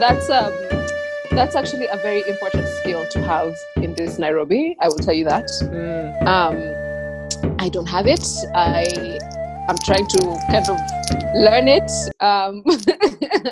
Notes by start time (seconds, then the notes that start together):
0.05 C#5 D5
0.10 C#5, frame drum
0.40 frame drum
0.64 E5
0.70 D5, frame drum
1.25 C#5
1.30 D5, frame drum
1.63 frame drum
2.54 frame drum
2.85 frame drum
3.16 frame drum
3.76 frame drum
4.07 frame drum
4.98 D2, frame drum
5.30 D5, frame drum
5.44 C#5
5.61 frame drum
5.75 D5
5.86 E5
6.01 F5
6.15 E5
6.21 frame drum
6.25 D5
6.36 E5
6.52 D5, frame drum
7.43 frame drum
8.04 frame drum
8.36 E5
8.44 D5
8.49 E5
8.65 D5, frame drum
8.96 C#5, frame drum
9.09 D5
9.22 F5
9.35 E5
9.45 F5
9.56 G5
9.72 A5
9.87 D2, frame drum
9.97 A#5
10.06 A5
10.16 G5, frame drum
10.25 A5
10.32 G5
10.49 frame drum
10.92 F5
11.10 frame drum
11.23 E5
11.41 frame drum
12.02 D5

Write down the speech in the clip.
that's, um, that's actually a very important skill to have in this Nairobi. I will tell you that. Mm. Um, I don't have it. I I'm trying to kind of learn it. Um,